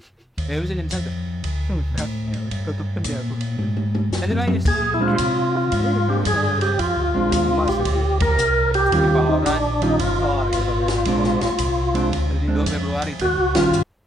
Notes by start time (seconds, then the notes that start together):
0.37 D#2, kick, ride
0.91 F2, kick, hi-hat pedal, ride
1.44 D2, kick, ride
1.97 A2, kick, hi-hat pedal, ride
2.33 ride
2.51 G2, kick, ride
3.04 A#2, kick, hi-hat pedal, ride
3.41 ride
3.58 G#2, high tom
3.77 high tom
3.95 high tom
4.11 F#2, snare, hi-hat pedal
4.30 mid tom
4.47 mid tom
4.65 A#2 G#4, kick, crash
4.94 E4
5.00 G#3 C4 D4 F4
5.18 C3, kick, hi-hat pedal, ride
5.57 F4
5.72 G#2, kick, ride
6.08 G#3 C4 D4 G4
6.25 G2 G#4, kick, hi-hat pedal, ride
6.61 G4, ride
6.79 F2 F4, kick, ride
6.96 D2
7.14 A#1 G#3 C4 D4
7.32 D#2, kick, hi-hat pedal, ride
7.49 D2
7.66 A#1 G4, ride
7.85 D2, kick, ride
8.20 A#4, kick, ride
8.38 C2, hi-hat pedal
8.74 G4, ride
8.92 D#2 D#3 G3 C#4 F4, kick, ride
9.29 D#4
9.46 A#1 D4, kick, hi-hat pedal, ride
9.82 D#3 G3 C#4 D#4 F4, ride
9.99 G1 F4, kick, ride
10.52 G#1, kick, hi-hat pedal, ride
10.88 snare, ride
11.05 A#1 G#3 C4 D4, kick, ride
11.24 snare
11.41 A#1, snare, ride
11.58 C2, kick, hi-hat pedal, ride
11.94 G#3 C4 D4, ride
12.12 D2, kick, ride
12.48 G#3 C4 D4
12.66 F2, kick, hi-hat pedal, ride
13.02 F2, ride
13.19 D#2 F#4, kick, ride
13.37 C#2
13.55 A#1 D#3 G3 C#4 F4, snare, ride
13.73 G2, hi-hat pedal